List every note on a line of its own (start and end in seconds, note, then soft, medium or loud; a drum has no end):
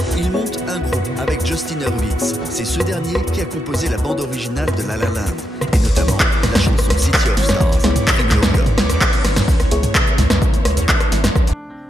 0.00 5.69 B3 medium
0.00 5.69 E4 medium
0.00 5.71 F#4 medium
0.11 0.17 C#2 loud
0.11 shaker medium
0.22 0.29 C#2 loud
0.22 shaker soft
0.34 0.48 B3 medium
0.34 0.48 E4 medium
0.34 0.48 G#4 medium
0.34 0.48 C#5 loud
0.46 shaker medium
0.58 shaker medium
0.70 shaker soft
0.81 0.91 C#2 medium
0.93 1.06 F#2 loud
0.93 cross-stick medium
0.93 shaker medium
1.04 1.18 C#3 loud
1.04 shaker medium
1.16 1.22 C#2 medium
1.16 shaker soft
1.28 1.34 C#2 loud
1.28 cross-stick medium
1.39 1.49 E2 loud
1.39 shaker medium
1.51 1.55 C#2 medium
1.51 shaker medium
1.63 shaker soft
1.86 1.93 F#2 loud
1.86 cross-stick medium
1.86 shaker medium
1.98 2.04 C#2 loud
1.98 shaker medium
2.10 2.16 C#2 medium
2.10 shaker soft
2.21 2.36 B3 medium
2.21 2.36 E4 medium
2.21 2.36 G#4 medium
2.21 2.36 C#5 loud
2.34 shaker medium
2.45 shaker medium
2.57 shaker soft
2.68 2.78 C#2 medium
2.80 2.93 F#2 loud
2.80 cross-stick medium
2.80 shaker medium
2.92 3.05 C#3 loud
2.92 shaker medium
3.04 3.10 C#2 medium
3.04 shaker soft
3.15 3.22 C#2 loud
3.15 cross-stick medium
3.27 3.37 E2 loud
3.27 shaker medium
3.39 3.43 C#2 medium
3.39 shaker medium
3.51 shaker soft
3.74 3.80 F#2 loud
3.74 cross-stick medium
3.74 shaker medium
3.86 3.92 C#2 loud
3.86 shaker medium
3.97 4.04 C#2 loud
3.97 shaker soft
4.09 4.23 B3 medium
4.09 4.23 E4 medium
4.09 4.23 G#4 medium
4.09 4.23 C#5 loud
4.21 shaker medium
4.33 shaker medium
4.45 shaker soft
4.56 4.66 C#2 medium
4.68 4.81 F#2 loud
4.68 cross-stick medium
4.68 shaker medium
4.79 4.93 C#3 loud
4.79 shaker medium
4.91 4.97 C#2 medium
4.91 shaker soft
5.03 5.12 F#2 loud
5.03 cross-stick medium
5.15 5.21 E2 medium
5.15 shaker medium
5.26 5.30 C#2 loud
5.26 shaker medium
5.38 shaker soft
5.61 5.65 C#3 loud
5.61 cross-stick medium
5.61 shaker medium
5.73 5.80 C#2 loud
5.73 11.54 B3 medium
5.73 11.54 E4 medium
5.73 11.54 C#5 medium
5.73 kick loud
5.73 cross-stick medium
5.73 crash loud
5.73 shaker medium
5.85 5.91 C#2 loud
5.85 closed hi-hat medium
5.85 shaker soft
5.96 6.12 C#2 loud
5.96 6.11 B3 medium
5.96 6.11 E4 medium
5.96 6.11 G#4 medium
5.96 6.11 C#5 loud
5.96 open hi-hat loud
6.08 cross-stick medium
6.08 closed hi-hat medium
6.08 mid tom medium
6.08 shaker medium
6.20 kick loud
6.20 clap loud
6.20 shaker medium
6.32 shaker soft
6.43 6.51 C#2 loud
6.43 6.53 C#2 medium
6.43 cross-stick medium
6.43 snare soft
6.43 mid tom medium
6.43 open hi-hat loud
6.55 6.71 C#2 medium
6.55 6.68 F#2 loud
6.55 cross-stick medium
6.55 snare medium
6.55 closed hi-hat medium
6.55 shaker medium
6.67 6.80 C#3 loud
6.67 kick loud
6.67 shaker medium
6.79 6.85 C#2 medium
6.79 cross-stick medium
6.79 closed hi-hat soft
6.79 shaker soft
6.90 7.06 C#2 loud
6.90 6.97 C#2 loud
6.90 cross-stick medium
6.90 open hi-hat loud
7.02 7.12 E2 loud
7.02 closed hi-hat medium
7.02 shaker medium
7.14 7.18 C#2 medium
7.14 kick loud
7.14 cross-stick medium
7.14 clap loud
7.14 shaker medium
7.26 closed hi-hat medium
7.26 shaker soft
7.37 7.53 G#1 loud
7.37 7.84 C#5 loud
7.37 snare soft
7.37 open hi-hat loud
7.49 7.55 F#2 loud
7.49 cross-stick medium
7.49 snare medium
7.49 closed hi-hat medium
7.49 shaker medium
7.60 7.67 C#2 loud
7.60 kick loud
7.60 shaker medium
7.72 7.79 C#2 loud
7.72 closed hi-hat medium
7.72 shaker soft
7.84 8.00 C#2 loud
7.84 7.98 B3 medium
7.84 7.98 E4 medium
7.84 7.98 G#4 medium
7.84 7.98 C#5 loud
7.84 cross-stick medium
7.84 snare medium
7.84 open hi-hat loud
7.96 closed hi-hat medium
7.96 mid tom medium
7.96 shaker medium
8.07 kick loud
8.07 clap loud
8.07 shaker medium
8.19 cross-stick medium
8.19 closed hi-hat soft
8.19 shaker soft
8.31 8.41 C#2 medium
8.31 8.39 C#2 loud
8.31 snare soft
8.31 clap medium
8.31 mid tom medium
8.31 open hi-hat loud
8.43 8.58 C#2 medium
8.43 8.56 F#2 loud
8.43 cross-stick medium
8.43 snare medium
8.43 closed hi-hat medium
8.43 shaker medium
8.54 8.68 C#3 loud
8.54 kick loud
8.54 cross-stick medium
8.54 shaker medium
8.66 8.72 C#2 medium
8.66 closed hi-hat soft
8.66 mid tom medium
8.66 shaker soft
8.78 8.84 C#2 loud
8.78 8.94 C#2 loud
8.78 cross-stick medium
8.78 snare medium
8.78 open hi-hat loud
8.90 8.99 E2 loud
8.90 cross-stick medium
8.90 closed hi-hat medium
8.90 shaker medium
9.01 kick loud
9.01 clap loud
9.01 shaker medium
9.13 closed hi-hat medium
9.13 shaker soft
9.25 9.40 G#1 loud
9.25 cross-stick medium
9.25 snare soft
9.25 open hi-hat loud
9.36 9.43 F#2 loud
9.36 cross-stick medium
9.36 snare medium
9.36 closed hi-hat medium
9.36 mid tom medium
9.36 shaker medium
9.48 9.55 C#2 loud
9.48 kick loud
9.48 shaker medium
9.60 9.66 C#2 loud
9.60 cross-stick medium
9.60 closed hi-hat medium
9.60 shaker soft
9.71 9.87 C#2 loud
9.71 9.86 B3 medium
9.71 9.86 E4 medium
9.71 9.86 G#4 medium
9.71 9.86 C#5 loud
9.71 open hi-hat loud
9.83 closed hi-hat medium
9.83 mid tom medium
9.83 shaker medium
9.95 kick loud
9.95 cross-stick medium
9.95 clap loud
9.95 shaker medium
10.07 shaker soft
10.18 10.26 C#2 loud
10.18 10.28 C#2 medium
10.18 snare soft
10.18 mid tom medium
10.18 open hi-hat loud
10.30 10.46 C#2 medium
10.30 10.43 F#2 loud
10.30 cross-stick medium
10.30 snare medium
10.30 closed hi-hat medium
10.30 shaker medium
10.42 10.55 C#3 loud
10.42 kick loud
10.42 shaker medium
10.54 10.60 C#2 medium
10.54 closed hi-hat soft
10.54 shaker soft
10.65 10.72 C#2 loud
10.65 10.81 C#2 loud
10.65 cross-stick medium
10.65 open hi-hat loud
10.77 10.87 E2 loud
10.77 closed hi-hat medium
10.77 shaker medium
10.89 kick loud
10.89 clap loud
10.89 shaker medium
11.00 cross-stick medium
11.00 closed hi-hat medium
11.00 shaker soft
11.12 11.28 G#1 loud
11.12 snare soft
11.12 open hi-hat loud
11.24 11.30 F#2 loud
11.24 cross-stick medium
11.24 snare medium
11.24 closed hi-hat medium
11.24 shaker medium
11.36 11.42 C#2 loud
11.36 kick loud
11.36 cross-stick medium
11.36 shaker medium
11.47 11.54 C#2 loud
11.47 closed hi-hat medium
11.47 shaker soft